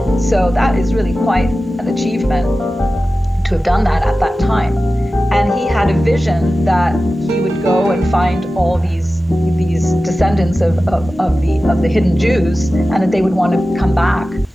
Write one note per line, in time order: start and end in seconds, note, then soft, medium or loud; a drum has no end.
0.00 0.25 G4 soft
0.00 0.24 A#4 medium
0.05 1.11 G1 medium
0.05 0.50 F3 medium
0.05 0.50 A#3 medium
0.05 0.51 C4 medium
0.05 0.51 D4 medium
0.05 0.51 A4 loud
0.62 1.05 F3 medium
0.62 1.05 A#3 medium
0.62 1.05 C4 medium
0.62 1.06 D4 medium
0.62 1.06 A4 medium
1.14 1.74 F3 medium
1.14 1.21 A3 medium
1.14 1.74 C4 medium
1.14 1.75 D4 medium
1.14 1.75 A4 medium
1.14 muted fingered electric bass stroke soft
1.21 1.77 A#3 medium
1.35 1.49 F1 medium
1.86 2.95 F3 medium
1.86 2.95 A#3 medium
1.86 2.95 C4 medium
1.86 2.95 D4 medium
1.86 2.96 G4 medium
2.23 2.55 G1 medium
2.23 2.42 A4 soft
2.23 2.42 C5 medium
2.44 2.58 A#4 medium
2.44 2.58 D5 medium
2.60 2.78 D5 medium
2.60 2.78 F5 medium
2.79 2.93 E1 medium
2.79 3.13 G5 medium
2.96 3.58 F1 medium
3.68 3.99 F1 medium
3.68 4.02 G4 soft
3.68 4.02 A#4 medium
4.04 4.21 G1 medium
4.04 4.23 G#4 medium
4.04 4.22 C5 medium
4.24 4.58 F4 soft
4.24 4.58 G#4 medium
4.39 5.03 A#1 medium
4.39 5.57 F3 medium
4.39 5.57 G#3 medium
4.39 5.58 C4 medium
4.39 4.47 C#4 medium
4.39 5.12 G4 medium
4.47 5.61 D4 medium
4.77 5.09 F5 medium
5.13 5.44 A#1 medium
5.13 5.31 F4 soft
5.13 5.31 G#4 medium
5.13 5.46 G5 medium
5.33 5.48 G#4 medium
5.33 5.47 C5 medium
5.49 5.68 A#4 medium
5.49 5.67 D5 medium
5.49 5.82 G5 medium
5.69 5.82 D2 medium
5.69 6.03 G4 medium
5.69 6.03 A#4 medium
5.84 7.09 D#2 medium
5.84 6.28 D#3 loud
5.84 6.29 G3 medium
5.84 6.29 A#3 medium
5.84 6.29 D4 medium
5.84 6.30 F4 loud
6.40 6.83 D#3 medium
6.40 6.83 G3 medium
6.40 6.84 A#3 medium
6.40 6.84 D4 medium
6.40 6.84 F4 medium
6.92 7.52 D#3 medium
6.92 6.99 F#3 medium
6.92 7.53 A#3 medium
6.92 7.53 D4 medium
6.92 7.53 F4 medium
6.99 7.56 G3 medium
7.29 7.48 G4 medium
7.29 7.48 A#4 medium
7.49 7.64 D#4 medium
7.49 7.64 G4 medium
7.65 8.73 D3 medium
7.65 8.73 G3 medium
7.65 8.74 A#3 medium
7.65 8.74 D4 medium
7.65 7.84 F4 medium
7.65 8.74 G4 medium
7.65 7.84 A4 medium
7.85 8.00 G4 medium
7.85 8.00 A#4 medium
8.01 8.33 D2 medium
8.01 8.20 D#4 medium
8.01 8.20 G4 medium
8.21 8.71 D4 medium
8.21 8.71 F4 medium
8.59 8.72 D#2 medium
8.74 9.98 E2 medium
9.29 9.72 E3 medium
9.29 9.72 G3 medium
9.29 9.73 B3 medium
9.29 9.73 D4 medium
9.29 9.73 F#4 medium
9.82 10.18 E3 medium
9.82 10.17 G3 medium
9.82 10.18 B3 medium
9.82 10.19 D4 medium
9.82 10.19 F#4 medium
10.17 10.50 D#2 medium
10.17 11.35 D#3 medium
10.17 11.36 G3 medium
10.17 11.36 A#3 medium
10.17 10.91 C#4 medium
10.17 10.91 F4 medium
10.56 10.86 F2 medium
10.92 11.08 D#2 medium
11.11 11.26 C4 soft
11.11 11.26 D#4 medium
11.27 11.59 C#2 medium
11.27 11.46 C#4 medium
11.27 11.45 F4 medium
11.48 11.81 D#4 soft
11.48 11.81 G4 medium
11.62 12.88 D2 medium
11.62 12.07 F3 medium
11.62 12.07 A3 medium
11.62 12.08 C4 medium
11.62 12.08 D4 medium
11.62 12.08 F4 loud
12.18 12.61 F3 medium
12.18 12.62 A3 medium
12.18 12.62 C4 medium
12.18 12.62 D4 medium
12.18 12.63 F4 medium
12.71 13.31 F3 medium
12.71 13.31 A3 medium
12.71 13.31 C4 medium
12.71 13.32 D4 medium
12.71 12.79 D#4 medium
12.80 13.35 F4 medium
13.43 14.45 F3 medium
13.43 14.45 A3 medium
13.43 14.45 C4 medium
13.43 14.45 D4 medium
13.43 13.51 F#4 medium
13.52 14.45 G4 medium
13.81 14.11 C2 medium
14.37 14.45 F#1 medium